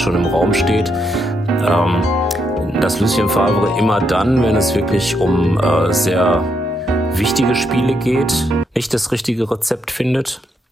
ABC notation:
X:1
M:4/4
L:1/16
Q:1/4=167
K:Ebmix
V:1 name="Vibraphone"
z2 [Gg]4 [A=dfa]2 [FBdf]4 z4 | z2 [Bb]4 [c_gac']2 [Acea]4 z4 | z2 [cc']4 [dgbd']2 [B=dfb]4 z4 | e2 d4 B2 G2 A2 B2 c2- |
c2 e12 z2 | z16 |]
V:2 name="Upright piano"
z [A,C=DF]2 z [A,CDF] [A,CDF]4- [A,CDF] z2 [A,CDF]3 z | [B,CE_G] z [B,CEA]2 z [B,CEG]3 z2 [B,CEG]3 z [B,CEG]2 | z [B,DFG]2 z [B,DFG] [B,DFG]3 z4 [C=DFA]3 z | [B,DFG] z [B,DFG]2 z [B,DFG]3 z2 [B,DFG]3 z [B,DFG]2 |
z [B,CE_G]2 z [B,CEG] [B,CEG]4- [B,CEG] z2 [B,CEG]3 z | [B,DFG] z [B,DFG]2 z [B,DFG]3 z2 [B,DFG]3 z [B,DFB]2 |]
V:3 name="Upright bass" clef=bass
B,,,6 F,,6 A,,4- | A,,6 E,,6 E,,4- | E,,6 B,,,6 E,,4- | E,,6 B,,,6 A,,,4- |
A,,,6 E,,6 E,,4- | E,,6 B,,,6 E,,4 |]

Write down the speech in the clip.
schon im Raum steht. Ähm, dass Lucien Favre immer dann, wenn es wirklich um äh, sehr wichtige Spiele geht, nicht das richtige Rezept findet